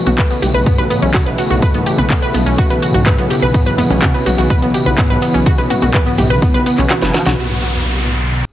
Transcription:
Already playing: B2 C#3 E3 A3
0.07 B1 F#4, closed hi-hat, mid tom, tambourine
0.18 B4, kick, clap, closed hi-hat, tambourine
0.30 B3, closed hi-hat, tambourine
0.42 B1 G4, open hi-hat, mid tom, tambourine
0.54 B1 B4, closed hi-hat, tambourine
0.66 B3, kick, closed hi-hat, tambourine
0.78 B1 B4, closed hi-hat
0.90 B3, open hi-hat, tambourine
1.02 B1 C#4, closed hi-hat, tambourine
1.14 F#4, kick, clap, closed hi-hat, tambourine
1.26 B1 B4, closed hi-hat
1.38 F#4, open hi-hat, tambourine
1.50 B1 F#4, closed hi-hat, tambourine
1.62 B4, kick, closed hi-hat, tambourine
1.74 B1 B3, closed hi-hat
1.86 G4, open hi-hat, tambourine
1.98 B1 B4, closed hi-hat, mid tom
2.10 B3, kick, clap, closed hi-hat, tambourine
2.22 B4, closed hi-hat, tambourine
2.34 B1 B3, open hi-hat, mid tom, tambourine
2.46 B1 C#4, closed hi-hat, tambourine
2.58 F#4, kick, closed hi-hat, tambourine
2.70 B1 B4, closed hi-hat
2.82 F#4, open hi-hat, tambourine
2.94 B1 F#4, closed hi-hat, tambourine
3.06 B4, kick, clap, closed hi-hat, tambourine
3.18 B1 B3, closed hi-hat
3.30 G4, open hi-hat, tambourine
3.42 B1 B4, closed hi-hat, tambourine
3.54 B3, kick, closed hi-hat, tambourine
3.66 B1 B4, closed hi-hat
3.78 B3, open hi-hat, mid tom, tambourine
3.90 B1 C#4, closed hi-hat, mid tom, tambourine
4.02 F#4, kick, clap, closed hi-hat, tambourine
4.14 B4, closed hi-hat, tambourine
4.26 B1 F#4, open hi-hat, mid tom, tambourine
4.38 B1 F#4, closed hi-hat, tambourine
4.50 B4, kick, closed hi-hat, tambourine
4.62 B1 B3, closed hi-hat
4.74 G4, open hi-hat, tambourine
4.86 B1 B4, closed hi-hat, tambourine
4.98 B3, kick, clap, closed hi-hat, tambourine
5.10 B1 B4, closed hi-hat
5.22 B3, open hi-hat, tambourine
5.34 B1 C#4, closed hi-hat, tambourine
5.46 F#4, kick, closed hi-hat, tambourine
5.58 B1 B4, closed hi-hat, tambourine
5.70 F#4, open hi-hat, mid tom, tambourine
5.82 B1 F#4, closed hi-hat, mid tom, tambourine
5.94 B4, kick, clap, closed hi-hat, tambourine
6.06 B3, closed hi-hat, tambourine
6.18 B1 G4, open hi-hat, mid tom, tambourine
6.30 B1 B4, closed hi-hat
6.42 B3, kick, closed hi-hat, tambourine
6.54 B1 B4, closed hi-hat
6.66 B3, open hi-hat, tambourine
6.78 B1 C#4, clap, closed hi-hat, tambourine
6.90 F#4, snare, clap, closed hi-hat, tambourine
7.02 F#1 B4, snare, closed hi-hat
7.14 F#4, snare, open hi-hat, tambourine
7.26 B1 F#4, snare, closed hi-hat
7.38 B1 B2 D3 F#3 B3, downlifter

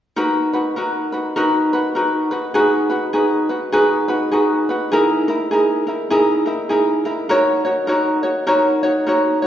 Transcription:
0.16 D#4 F#4 A#4 B4
0.53 D#4 F#4 B4
0.76 D#4 F#4 A#4 B4
1.12 D#4 F#4 B4
1.36 D#4 F#4 A#4 B4
1.73 D#4 F#4 B4
1.95 D#4 F#4 A#4 B4
2.31 D#4 F#4 B4
2.54 D#4 F#4 G#4 B4
2.90 D#4 F#4 B4
3.13 D#4 F#4 G#4 B4
3.49 D#4 F#4 B4
3.72 D#4 F#4 G#4 B4
4.08 D#4 F#4 B4
4.32 D#4 F#4 G#4 B4
4.69 D#4 F#4 B4
4.92 D#4 E4 G#4 A#4
5.28 D#4 E4 A#4
5.51 D#4 E4 G#4 A#4
5.87 D#4 E4 A#4
6.10 D#4 E4 G#4 A#4
6.46 D#4 E4 A#4
6.69 D#4 E4 G#4 A#4
7.05 D#4 E4 A#4
7.29 D#4 F#4 A#4 C#5
7.65 D#4 F#4 C#5
7.87 D#4 F#4 A#4 C#5
8.23 D#4 F#4 C#5
8.47 D#4 F#4 A#4 C#5
8.83 D#4 F#4 C#5
9.07 D#4 F#4 A#4 C#5
9.42 C#5

